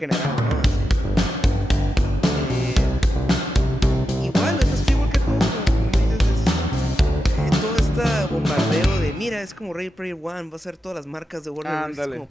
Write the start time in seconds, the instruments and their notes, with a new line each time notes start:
0.11 snare
0.25 high tom
0.38 mid tom
0.51 floor tom
0.64 analog synth bass G1, kick, closed hi-hat
0.91 kick, closed hi-hat
1.04 analog synth bass G1
1.17 snare, closed hi-hat
1.44 analog synth bass G1, kick, closed hi-hat
1.70 analog synth bass G1, kick, closed hi-hat
1.97 analog synth bass G1, kick, closed hi-hat
2.23 analog synth bass D2, snare, closed hi-hat
2.50 analog synth bass B1, open hi-hat
2.76 analog synth bass C2, kick, closed hi-hat
3.03 kick, closed hi-hat
3.16 analog synth bass C2
3.29 snare, closed hi-hat
3.55 analog synth bass C2, kick, closed hi-hat
3.82 analog synth bass C2, kick, closed hi-hat
4.08 analog synth bass C2, closed hi-hat
4.35 analog synth bass G2, snare, closed hi-hat
4.61 analog synth bass G1, kick, open hi-hat
4.88 analog synth bass A1, kick, closed hi-hat
5.14 kick, closed hi-hat
5.27 analog synth bass A1
5.41 snare, closed hi-hat
5.67 analog synth bass A1, kick, closed hi-hat
5.93 analog synth bass A1, kick, closed hi-hat
6.20 analog synth bass A1, kick, snare, closed hi-hat
6.46 analog synth bass E2, snare, closed hi-hat
6.72 analog synth bass C2, open hi-hat
6.99 analog synth bass D2, kick, closed hi-hat
7.26 kick, closed hi-hat
7.38 analog synth bass D2
7.52 snare, closed hi-hat
7.78 analog synth bass D2, kick, closed hi-hat
8.04 analog synth bass D2, snare
8.30 analog synth bass D2
8.45 snare
8.57 analog synth bass A2, snare
8.71 snare
8.84 analog synth bass G1, kick, crash